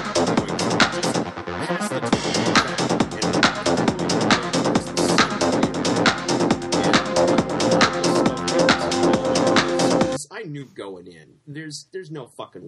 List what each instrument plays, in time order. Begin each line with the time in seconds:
0.05 acid bass G#3, closed hi-hat
0.15 analog synth bass F2, acid bass C3, open hi-hat, shaker
0.27 analog synth bass F1, acid bass A#2, closed hi-hat, shaker
0.37 acid bass F2, kick, closed hi-hat, shaker
0.48 analog synth bass F1, acid bass F2, closed hi-hat
0.59 analog synth bass F1, acid bass A#2, open hi-hat, shaker
0.70 analog synth bass F1, acid bass G#2, closed hi-hat, shaker
0.81 acid bass F2, kick, clap, closed hi-hat, shaker
0.92 acid bass F3, closed hi-hat
1.03 analog synth bass F1, acid bass C3, open hi-hat, shaker
1.14 analog synth bass F1, acid bass A#2, closed hi-hat, shaker
1.25 acid bass F2
1.36 acid bass F2
1.47 acid bass F2
1.58 acid bass F3
1.69 acid bass F3
1.80 acid bass G#3
1.91 acid bass C3
2.02 acid bass A#2
2.12 acid bass F2, synth drone F3 C4, kick, closed hi-hat, crash, shaker
2.24 analog synth bass F1, acid bass F2, closed hi-hat
2.34 analog synth bass F1, acid bass A#2, open hi-hat, shaker
2.46 analog synth bass F1, acid bass G#2, closed hi-hat, shaker
2.56 acid bass F2, kick, clap, closed hi-hat, shaker
2.68 acid bass F3, closed hi-hat
2.78 analog synth bass F1, acid bass C3, open hi-hat, shaker
2.89 analog synth bass F1, acid bass A#2, closed hi-hat, shaker
3.00 acid bass F2, kick, closed hi-hat, shaker
3.11 acid bass F2, closed hi-hat
3.22 analog synth bass F1, acid bass F2, open hi-hat, shaker
3.33 analog synth bass F1, acid bass F3, closed hi-hat, shaker
3.44 acid bass F3, kick, clap, closed hi-hat, shaker
3.55 acid bass G#3, closed hi-hat
3.66 analog synth bass F2, acid bass C3, open hi-hat, shaker
3.77 analog synth bass F1, acid bass A#2, closed hi-hat, shaker
3.88 acid bass F2, kick, closed hi-hat, shaker
3.99 analog synth bass F1, acid bass F2, closed hi-hat
4.09 analog synth bass F1, acid bass A#2, open hi-hat, shaker
4.21 analog synth bass F1, acid bass G#2, closed hi-hat, shaker
4.31 acid bass F2, kick, clap, closed hi-hat, shaker
4.43 acid bass F3, closed hi-hat
4.53 analog synth bass F1, acid bass C3, open hi-hat, shaker
4.65 analog synth bass F1, acid bass A#2, closed hi-hat, shaker
4.75 acid bass F2, kick, closed hi-hat, shaker
4.87 acid bass F2, closed hi-hat
4.97 analog synth bass F1, acid bass F2, open hi-hat, shaker
5.08 analog synth bass F1, acid bass F3, open hi-hat, shaker
5.19 acid bass F3, kick, clap, closed hi-hat, shaker
5.30 acid bass G#3, closed hi-hat
5.41 analog synth bass F2, acid bass C3, open hi-hat, shaker
5.52 analog synth bass F1, acid bass A#2, closed hi-hat, shaker
5.63 acid bass F2, kick, closed hi-hat, shaker
5.74 analog synth bass F1, acid bass F2, closed hi-hat
5.85 analog synth bass F1, acid bass A#2, open hi-hat, shaker
5.96 analog synth bass F1, acid bass G#2, closed hi-hat, shaker
6.07 acid bass F2, kick, clap, closed hi-hat, shaker
6.18 acid bass F3, closed hi-hat
6.29 analog synth bass F1, acid bass C3, open hi-hat, shaker
6.40 analog synth bass F1, acid bass A#2, closed hi-hat, shaker
6.50 acid bass F2, kick, closed hi-hat, shaker
6.62 acid bass F2, closed hi-hat
6.72 analog synth bass F1, acid bass F2, open hi-hat, shaker
6.83 analog synth bass F1, acid bass F3, closed hi-hat, shaker
6.94 acid bass F3, kick, clap, closed hi-hat, shaker
7.05 acid bass G#3, closed hi-hat
7.16 analog synth bass F2, acid bass C3, open hi-hat, shaker
7.27 analog synth bass F1, acid bass A#2, closed hi-hat, shaker
7.38 acid bass F2, kick, closed hi-hat, shaker
7.49 analog synth bass F1, acid bass F2, closed hi-hat
7.60 analog synth bass F1, acid bass A#2, open hi-hat, shaker
7.71 analog synth bass F1, acid bass G#2, closed hi-hat, shaker
7.82 acid bass F2, kick, clap, closed hi-hat, shaker
7.93 acid bass F3, closed hi-hat
8.04 analog synth bass F1, acid bass C3, open hi-hat, shaker
8.15 analog synth bass F1, acid bass A#2, closed hi-hat, shaker
8.26 acid bass F2, kick, closed hi-hat, shaker
8.37 acid bass F2, closed hi-hat
8.48 acid bass F3, open hi-hat, shaker
8.59 analog synth bass F1, acid bass F2, open hi-hat, shaker
8.69 acid bass F2, kick, clap, closed hi-hat, shaker
8.81 acid bass D#2, analog synth bass F2, closed hi-hat
8.91 acid bass G#2, open hi-hat, shaker
9.03 analog synth bass F1, acid bass F2, closed hi-hat, shaker
9.13 acid bass F2, kick, closed hi-hat, ride, shaker
9.24 analog synth bass F1, acid bass F2, closed hi-hat, ride
9.35 analog synth bass F1, acid bass A#2, open hi-hat, ride, shaker
9.46 analog synth bass F1, acid bass G#2, closed hi-hat, ride, shaker
9.57 acid bass F2, kick, clap, closed hi-hat, ride, shaker
9.68 acid bass F3, closed hi-hat, ride
9.79 analog synth bass F1, acid bass C3, open hi-hat, ride, shaker
9.90 analog synth bass F1, acid bass A#2, closed hi-hat, ride, shaker
10.01 acid bass F2, kick, closed hi-hat, ride, shaker
10.12 acid bass F2, closed hi-hat, ride